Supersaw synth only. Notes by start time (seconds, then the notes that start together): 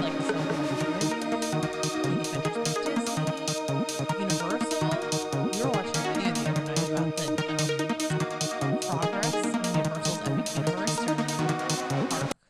Already playing: C#4
0.81 A#4
0.91 D#4
1.01 D#4
1.11 A#4
1.22 D#4
1.32 D#4
1.42 D#4
1.52 F#4
2.45 G#4
2.55 A#3
2.65 A#3
2.76 G#4
2.86 A#3
2.96 A#3
3.07 A#3
3.17 D#4
4.09 A#4
4.20 D#4
4.30 D#4
4.40 A#4
4.50 D#4
4.61 D#4
4.71 D#4
4.81 F#4
5.74 G#4
5.84 A#3
5.94 A#3
6.04 F#4
6.15 A#3
6.25 A#3
6.35 A#3
6.46 D#4
7.38 A#4
7.48 D#4
7.59 D#4
7.69 A#4
7.79 D#4
7.89 D#4
8.00 D#4
8.10 F#4
9.02 G#4
9.13 A#3
9.23 A#3
9.33 G#4
9.43 A#3
9.54 A#3
9.64 A#3
9.74 D#4
10.67 A#4
10.77 D#4
10.87 D#4
10.98 A#4
11.08 D#4
11.18 D#4
11.28 D#4
11.39 F#4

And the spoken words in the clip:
like to sell Royal Caribbean, take Adventures by Disney, Universal. We were watching a video the other night about the um, progress on Universal's Epic Universe, their new park.